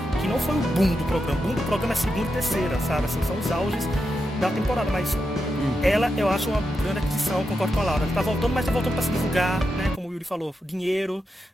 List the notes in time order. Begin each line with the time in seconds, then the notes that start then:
Already playing: D#2 G#2 D#3 G#3 C4 D#4 G4 G#4
0.12 E1 E2 B2 E3 G#3 B3 E4 G#4 B4 E5 B5, kick, open hi-hat
0.37 E1, open hi-hat
0.49 snare
0.60 B1 E2 B2 E3, snare, open hi-hat
0.65 B4
0.84 E1 E2 B2 E3, kick, open hi-hat
1.08 E1 E2 B2 E3 B4, kick, open hi-hat
1.32 E1, kick, open hi-hat
1.56 E1 E2 B2 E3 C#5, snare, open hi-hat
1.80 E1 E2 B2 E3, open hi-hat
2.03 E1 E2 B2 E3 G#3 B3 E4, kick, open hi-hat
2.07 B4
2.27 E1, open hi-hat
2.50 E1 E2 B2 E3, snare, open hi-hat
2.54 E5
2.74 E1 E2 B2 E3, kick, open hi-hat
2.98 E1 E2 B2 E3, kick, open hi-hat
3.22 E2, kick, open hi-hat
3.45 E1 E2 B2 E3, snare, open hi-hat
3.69 B1 E2 B2 E3 G#4, open hi-hat
3.93 D2 D3 A3 D4 F#4 A4 F#5 A5, kick, open hi-hat
4.17 D2, open hi-hat
4.41 A2 D3 A3 D4 C#5, snare, open hi-hat
4.65 D2 D3 A3 D4, kick, open hi-hat
4.89 D2 D3 A3 D4 D5, kick, open hi-hat
5.12 D2, kick, open hi-hat
5.36 D2 D3 A3 D4, snare, open hi-hat
5.60 D2 D3 A3 D4, open hi-hat
5.83 D2 D3 A3 D4 F#4, kick, open hi-hat
6.07 D2, open hi-hat
6.31 D2 D3 A3 D4, snare, open hi-hat
6.54 D2 D3 A3 D4, kick, open hi-hat
6.79 D2 D3 A3 D4, kick, open hi-hat
7.02 D3, kick, open hi-hat
7.25 D2 D3 A3 D4, snare, open hi-hat
7.49 A2 D3 A3 D4, open hi-hat
7.72 E1 E2 B2 E3 B3 D4 G#4, kick, crash
7.97 E1 B2 E3, kick, crash
8.19 E1 E2 B2 E3 B4, snare, crash
8.43 B2 E3, kick, crash
8.67 E1 E5, kick, crash
8.90 E2 B2 E3, crash
9.14 E1 E2 B2 E3, snare, crash
9.37 A1 B2 E3, crash
9.60 E1 E2 B2 D5, kick, crash
9.64 E3
9.84 E1 B2 E3 C#5, kick, crash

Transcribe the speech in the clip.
que não foi o boom do programa. O boom do programa é segunda e terceira, sabe? Assim, são os auges da temporada, mas ela, eu acho uma grande aquisição, concordo com a Laura. Ela tá voltando, mas tá voltando para se divulgar, né? Como o Yuri falou, dinheiro,